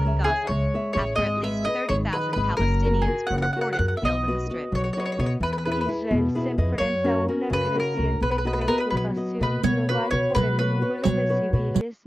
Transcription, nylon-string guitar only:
0.00 0.26 C#4 soft
0.05 0.27 G#4 soft
0.05 0.27 C#5 soft
0.05 0.28 E5 soft
0.28 0.65 G#4 soft
0.28 0.65 C#5 soft
0.28 0.66 E5 medium
0.50 0.95 G#3 soft
0.74 0.94 G#4 soft
0.74 0.94 C#5 soft
0.74 0.95 E5 soft
0.95 1.13 G#4 soft
0.95 1.14 C#5 soft
0.95 1.14 E5 soft
1.18 1.64 G#3 medium
1.43 1.65 G#4 medium
1.43 1.66 B4 medium
1.43 1.66 D#5 medium
1.66 2.04 G#4 soft
1.66 2.05 B4 soft
1.66 2.05 D#5 soft
1.89 2.35 D#3 medium
2.13 2.35 G#4 soft
2.13 2.35 B4 soft
2.13 2.36 D#5 soft
2.36 2.54 G#4 soft
2.36 2.55 B4 soft
2.36 2.55 D#5 medium
2.59 3.06 F#3 medium
2.84 3.06 F#4 soft
2.84 3.06 G#4 soft
2.84 3.06 A#4 medium
3.07 3.46 F#4 soft
3.07 3.46 G#4 soft
3.07 3.46 A#4 soft
3.31 3.77 C#3 medium
3.56 3.77 F#4 soft
3.56 3.78 G#4 soft
3.56 3.78 A#4 soft
3.79 3.97 F#4 soft
3.79 3.97 G#4 soft
3.79 3.97 A#4 soft
4.02 4.48 B3 medium
4.28 4.48 F#4 soft
4.28 4.49 B4 soft
4.28 4.49 D#5 soft
4.50 4.87 F#4 soft
4.50 4.88 B4 soft
4.50 4.88 D#5 soft
4.72 5.18 F#3 medium
4.97 5.17 F#4 soft
4.97 5.18 B4 soft
4.97 5.18 D#5 soft
5.18 5.37 F#4 soft
5.18 5.37 B4 soft
5.18 5.37 D#5 soft
5.41 5.87 E3 soft
5.67 5.87 E4 medium
5.67 5.88 G#4 soft
5.67 5.88 B4 medium
5.88 6.27 E4 soft
5.88 6.27 G#4 soft
5.88 6.27 B4 medium
6.11 6.57 B2 medium
6.35 6.57 E4 soft
6.35 6.57 G#4 soft
6.35 6.57 B4 medium
6.58 6.77 E4 soft
6.58 6.76 G#4 soft
6.58 6.77 B4 soft
6.58 6.79 D#5 medium
6.81 7.27 F#3 medium
7.04 7.27 C#4 medium
7.04 7.28 F#4 medium
7.04 7.27 A#4 medium
7.28 7.66 C#4 soft
7.28 7.67 F#4 soft
7.28 7.67 A#4 soft
7.50 7.96 C#3 medium
7.75 7.96 C#4 soft
7.75 7.96 F#4 soft
7.75 7.96 A#4 soft
7.97 8.16 C#4 soft
7.97 8.16 F#4 soft
7.97 8.16 A#4 soft
8.21 8.45 B3 medium
8.45 8.66 F#4 medium
8.45 8.83 B4 soft
8.45 8.67 D#5 medium
8.68 9.07 B3 soft
8.68 9.07 F#4 soft
8.68 9.07 D#5 soft
8.93 9.39 F#3 medium
9.16 9.39 F#4 soft
9.16 9.39 B4 soft
9.16 9.40 D#5 soft
9.40 9.59 F#4 soft
9.40 9.59 B4 soft
9.40 9.59 D#5 soft
9.64 9.90 B3 medium
9.90 10.11 F#4 medium
9.90 10.11 B4 medium
9.90 10.12 C#5 soft
10.12 10.50 F#4 soft
10.12 10.50 B4 soft
10.12 10.51 C#5 medium
10.35 10.81 F#3 medium
10.60 10.80 F#4 soft
10.60 10.81 B4 soft
10.60 10.81 C#5 medium
10.81 11.20 F#4 soft
10.81 11.20 B4 soft
10.81 11.20 C#5 soft
11.05 11.51 F#3 medium
11.29 11.53 F#4 soft
11.29 11.52 B4 medium
11.29 11.52 C#5 medium
11.54 11.81 F#4 medium
11.54 11.81 B4 soft
11.54 11.81 C#5 soft
11.74 11.81 F#3 medium

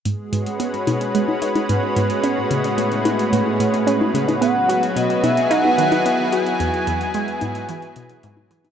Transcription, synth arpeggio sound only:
0.05 0.15 G#2 medium
0.33 0.49 G#2 medium
0.60 0.76 B3 medium
0.87 1.12 B2 medium
1.15 1.31 G#3 medium
1.42 1.66 D#4 medium
1.69 1.79 G#2 medium
1.96 2.13 G#2 medium
2.23 2.40 C#4 medium
2.51 2.75 C#3 medium
2.78 2.94 A3 medium
3.05 3.30 E4 medium
3.32 3.42 A2 medium
3.60 3.76 A2 medium
3.87 4.03 C#4 loud
4.14 4.39 C#3 medium
4.41 4.58 B3 medium
4.69 4.93 F#4 medium
4.96 5.06 B2 medium
5.23 5.40 B2 medium
5.51 5.67 D#4 loud
5.78 6.03 D#3 medium
6.05 6.22 B3 medium
6.32 6.57 F#4 medium
6.60 6.70 E2 medium
6.87 7.04 E2 medium
7.15 7.31 G#3 loud
7.42 7.66 G#2 medium
7.69 7.85 E3 medium
7.96 8.13 B2 medium
8.24 8.48 G#2 loud
8.51 8.67 E3 loud

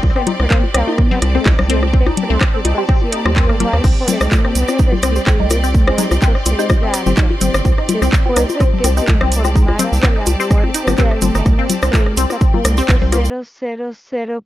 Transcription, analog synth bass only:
0.03 0.12 C2 loud
0.40 0.47 C2 medium
0.74 0.83 C2 medium
1.22 1.38 C2 loud
1.46 1.54 C2 loud
1.59 2.11 C2 medium
2.30 2.37 C2 medium
2.65 2.73 C2 medium
3.25 3.51 D#2 medium
3.49 3.64 G1 loud
3.73 3.80 D#2 medium
3.84 3.92 C2 loud
4.21 4.28 C2 medium
4.55 4.64 C2 medium
5.03 5.19 C2 loud
5.27 5.35 C2 loud
5.40 5.92 C2 loud
6.11 6.18 C2 medium
6.46 6.54 C2 medium
7.06 7.14 G1 medium
7.41 7.50 G1 medium
7.54 7.61 G1 loud
7.65 7.73 C2 loud
8.02 8.09 C2 medium
8.36 8.45 C2 medium
8.84 9.00 C2 loud
9.08 9.16 C2 loud
9.21 9.73 C2 loud
9.92 9.99 C2 medium
10.27 10.35 C2 medium
10.87 10.94 G1 loud
11.22 11.31 G1 medium
11.35 11.42 G1 loud
11.46 11.54 C2 loud
11.83 11.90 C2 medium
12.17 12.26 C2 medium
12.65 12.81 C2 loud
12.89 12.97 C2 loud
13.01 13.30 C2 loud

